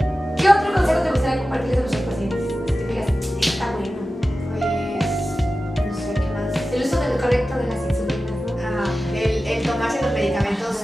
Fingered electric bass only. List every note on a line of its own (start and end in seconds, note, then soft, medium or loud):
0.01 0.62 D#2 medium
0.77 1.08 B1 loud
1.15 1.77 C2 loud
1.93 2.31 A#1 medium
2.31 2.62 G#1 medium
2.69 3.00 A#1 loud
3.09 3.85 C2 medium
3.85 4.16 E1 loud
4.23 4.85 F1 loud
5.01 5.32 G1 medium
5.39 5.77 G#1 medium
5.77 6.08 A#1 loud
6.17 6.78 G#1 medium
6.93 7.24 C2 loud
7.32 7.93 C#2 loud
8.08 8.39 C2 medium
8.47 8.78 A#1 medium
8.86 9.17 C2 loud
9.25 9.87 C#2 medium
10.01 10.32 D2 loud
10.41 10.45 D#2 loud